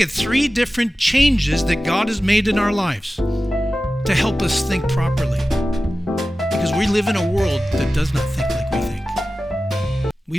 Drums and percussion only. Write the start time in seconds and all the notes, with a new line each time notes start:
3.84 brush sweep, kick
4.17 snare, hi-hat pedal
4.39 snare
4.50 snare, hi-hat pedal
4.72 snare
4.84 brush sweep, kick
5.17 snare, hi-hat pedal
5.38 snare
5.50 snare, hi-hat pedal
5.73 snare
5.84 brush sweep, kick
6.17 snare, hi-hat pedal
6.39 snare
6.51 snare, hi-hat pedal
6.73 snare
6.84 snare
7.06 snare
7.17 snare
7.37 kick, ride
7.49 hi-hat pedal
7.71 kick, crash
7.83 brush sweep, kick
8.16 snare, hi-hat pedal
8.38 snare
8.49 snare, hi-hat pedal
8.71 snare
8.83 brush sweep, kick
9.16 snare, hi-hat pedal
9.70 snare, ride
9.83 brush sweep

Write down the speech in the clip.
at three different changes that God has made in our lives to help us think properly. Because we live in a world that does not think like we think. We